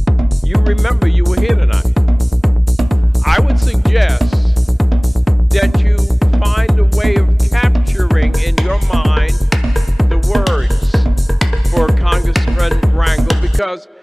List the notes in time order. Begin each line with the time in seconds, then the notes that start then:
0.07 kick
0.19 F#1, percussion blips
0.31 F#1, open hi-hat
0.43 F#1
0.55 kick, shaker
0.66 B1, percussion blips
0.78 B1, open hi-hat, shaker
0.90 B1, shaker
1.02 kick, shaker
1.14 B1
1.26 B1, open hi-hat, shaker
1.37 B1, percussion blips, shaker
1.49 kick, shaker
1.61 B1
1.73 B1, open hi-hat, shaker
1.85 B1, shaker
1.96 kick, shaker
2.08 B1, percussion blips
2.20 B1, open hi-hat, shaker
2.32 B1, shaker
2.44 kick, shaker
2.56 B1
2.67 B1, open hi-hat, shaker
2.79 B1, percussion blips, shaker
2.91 kick, shaker
3.03 B1
3.15 B1, open hi-hat, shaker
3.26 B1, shaker
3.38 kick, shaker
3.50 B1, percussion blips
3.62 B1, open hi-hat, shaker
3.74 B1, shaker
3.85 kick, shaker
3.97 B1
4.09 B1, open hi-hat, shaker
4.21 B1, percussion blips, shaker
4.33 kick, shaker
4.44 B1
4.56 B1, open hi-hat, shaker
4.68 B1, shaker
4.80 kick, shaker
4.92 B1, percussion blips
5.04 B1, open hi-hat, shaker
5.15 B1, shaker
5.27 kick, shaker
5.39 B1
5.51 B1, open hi-hat, shaker
5.62 B1, percussion blips, shaker
5.74 kick, shaker
5.86 B1
5.98 B1, open hi-hat, shaker
6.10 B1, shaker
6.22 kick, shaker
6.33 B1, percussion blips
6.45 B1, open hi-hat, shaker
6.57 B1, shaker
6.69 kick, shaker
6.80 B1
6.92 B1, open hi-hat, shaker
7.04 B1, percussion blips, shaker
7.16 kick, shaker
7.28 B1
7.40 B1, open hi-hat, shaker
7.52 A1, shaker
7.63 kick, shaker
7.75 B1, percussion blips
7.87 F#1, open hi-hat, shaker
7.99 B1, shaker
8.11 kick, shaker
8.22 F#1, percussion blips
8.34 F#1, cross-stick, open hi-hat, shaker
8.46 F#1, shaker
8.58 finger snap, kick, cross-stick, shaker
8.70 F#1
8.82 F#1, open hi-hat, shaker
8.93 F#1, cross-stick, percussion blips, shaker
9.05 kick, shaker
9.17 F#1, cross-stick
9.29 F#1, open hi-hat, shaker
9.40 F#1, shaker
9.52 finger snap, kick, cross-stick, shaker
9.64 F#1, percussion blips
9.76 F#1, cross-stick, open hi-hat, shaker
9.88 F#1, shaker
10.00 kick, shaker
10.11 F#1, cross-stick
10.23 F#1, open hi-hat, shaker
10.35 F#1, cross-stick, percussion blips, shaker
10.47 finger snap, kick, shaker
10.58 F#1
10.70 F#1, cross-stick, open hi-hat, shaker
10.82 F#1, shaker
10.94 kick, cross-stick, shaker
11.06 F#1, percussion blips
11.17 F#1, open hi-hat, shaker
11.29 F#1, cross-stick, shaker
11.41 finger snap, kick, shaker
11.53 F#1, cross-stick
11.65 F#1, open hi-hat, shaker
11.77 F#1, percussion blips, shaker
11.88 kick, cross-stick, shaker
12.00 F#1
12.12 F#1, cross-stick, open hi-hat, shaker
12.24 F#1, shaker
12.36 finger snap, kick, shaker
12.48 F#1, cross-stick, percussion blips
12.59 F#1, open hi-hat, shaker
12.71 F#1, cross-stick, shaker
12.83 kick, shaker
12.95 F#1
13.07 F#1, cross-stick, open hi-hat, shaker
13.18 F#1, percussion blips, shaker
13.30 finger snap, kick, cross-stick, shaker
13.42 F#1
13.54 F#1, open hi-hat, shaker